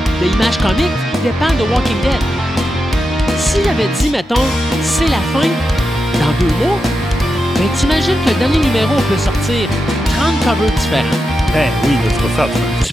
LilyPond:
<<
  \new Staff \with { instrumentName = "Lead electric guitar" } { \time 4/4 \key ees \lydian \tempo 4 = 168 <bes bes'>8. <d' d''>8. <ees' ees''>8 <ees' ees''>4 r4 | <d' d''>8. <c' c''>8. <bes bes'>4 <a a'>8 <c' c''>4 | <ees' ees''>2. r4 | <c' c''>8 <bes bes'>4 <d' d''>8 <ees' ees''>8 <d' d''>8 <c' c''>4 |
<bes bes'>8 <bes bes'>4 r2 r8 | <d' d''>8 <c' c''>4 <f' f''>8 <g' g''>8 <f' f''>8 <ees' ees''>4 | <d' d''>8 <d' d''>4 r2 r8 | <bes' bes''>8 <a' a''>4 <g' g''>8 <bes' bes''>4 r8 <g' g''>8~ |
<g' g''>4. <f' f''>8 <d' d''>8 <ees' ees''>8 <f' f''>8. r16 | }
  \new Staff \with { instrumentName = "Overdriven electric guitar" } { \clef bass \time 4/4 \key ees \lydian <ees bes ees'>8 <ees bes ees'>8 <ees bes ees'>8 <ees bes ees'>8 <ees bes ees'>8 <ees bes ees'>8 <ees bes ees'>8 <f, c f>8 | <f, c f>8 <f, c f>8 <f, c f>8 <f, c f>8 <f, c f>8 <f, c f>8 <f, c f>8 <f, c f>8 | <ees bes ees'>8 <ees bes ees'>8 <ees bes ees'>8 <ees bes ees'>8 <ees bes ees'>8 <ees bes ees'>8 r4 | <ees bes ees'>4 <ees bes ees'>8 <ees bes ees'>8 <ees bes ees'>4 <ees bes ees'>8 <ees bes ees'>8 |
<bes, f bes>4 <bes, f bes>8 <bes, f bes>8 <bes, f bes>4 <bes, f bes>8 <bes, f bes>8 | <f, c f>4 <f, c f>8 <f, c f>8 <f, c f>4 <f, c f>8 <f, c f>8 | <g, d g>4 <g, d g>8 <g, d g>8 <g, d g>4 <g, d g>8 <g, d g>8 | <ees bes ees'>4 <ees bes ees'>8 <ees bes ees'>8 <ees bes ees'>4 <ees bes ees'>8 <ees bes ees'>8 |
<bes, f bes>4 <bes, f bes>8 <bes, f bes>8 <bes, f bes>4 <bes, f bes>8 <bes, f bes>8 | }
  \new Staff \with { instrumentName = "Overdriven electric guitar" } { \clef bass \time 4/4 \key ees \lydian <ees bes ees'>2 <ees bes ees'>8 <ees bes ees'>4 <f, c f>8~ | <f, c f>2 <f, c f>8 <f, c f>4 r8 | <ees bes ees'>2~ <ees bes ees'>8 <ees bes ees'>8 r4 | <ees bes ees'>4 <ees bes ees'>8 <ees bes ees'>8 <ees bes ees'>4 <ees bes ees'>8 <ees bes ees'>8 |
<bes, f bes>4 <bes, f bes>8 <bes, f bes>8 <bes, f bes>4 <bes, f bes>8 <bes, f bes>8 | <f, c f>4 <f, c f>8 <f, c f>8 <f, c f>4 <f, c f>8 <f, c f>8 | <g, d g>4 <g, d g>8 <g, d g>8 <g, d g>4 <g, d g>8 <g, d g>8 | <ees bes ees'>4 <ees bes ees'>8 <ees bes ees'>8 <ees bes ees'>4 <ees bes ees'>8 <ees bes ees'>8 |
<bes, f bes>4 <bes, f bes>8 <bes, f bes>8 <bes, f bes>4 <bes, f bes>8 <bes, f bes>8 | }
  \new Staff \with { instrumentName = "Picked electric bass" } { \clef bass \time 4/4 \key ees \lydian ees,4 ees,8 ees,8 ees,8 c8 g,8 f,,8 | f,,8 f,,8 f,,8 ees,8 f,,8 f,,8 f,,8 f,,8 | ees,4 ees,8 ees,8 ees,8 c8 r4 | ees,8 ees,8 ees,4 ees,8 ees,8 ees8 ees,8 |
bes,,8 bes,,8 bes,,8 bes,,8 bes,,4 bes,,8 g,,8 | f,,8 f,,8 f,,4 f,,8 f,,8 f,8 fis,,8 | g,,8 g,,8 g,,8 g,,8 g,,4 g,,8 d,8 | ees,8 ees,8 ees,4 ees,8 ees,8 ees8 ees,8 |
bes,,8 bes,,8 bes,,8 bes,,8 bes,,4 bes,,8 bes,,8 | }
  \new DrumStaff \with { instrumentName = "Drums" } \drummode { \time 4/4 <cymc bd>8. bd16 <cymc sn>8 bd16 bd16 <cymc bd>4 <cymc sn>4 | <cymc bd>8. bd16 <cymc sn>8 bd16 bd16 <cymc bd>4 <cymc sn>4 | <cymc bd>8. bd16 <cymc sn>8 bd16 bd16 <cymc bd>4 <cymc bd>4 | <cymc bd>4 <hho sn>8. bd16 <hho bd>4 <hho sn>8. bd16 |
<hho bd>4 <hho sn>8. bd16 <hho bd>4 <hho sn>8. bd16 | <hho bd>4 <hho sn>8. bd16 <hho bd>4 <hho sn>8. bd16 | <hho bd>4 <hho sn>8. bd16 <hho bd>4 sn8 sn8 | <cymc bd>4 <hho sn>8. bd16 <hho bd>4 <hho sn>8. bd16 |
<hho bd>4 <hho sn>8. bd16 <hho bd>4 <hho sn>4 | }
>>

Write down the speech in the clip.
de Image Comics dépend de Walking Dead. S'il avait dit, mettons, c'est la fin dans deux mois, ben t'imagines que le dernier numéro, on peut sortir 30 covers différents. Ben oui, là, tu peux faire du marketing.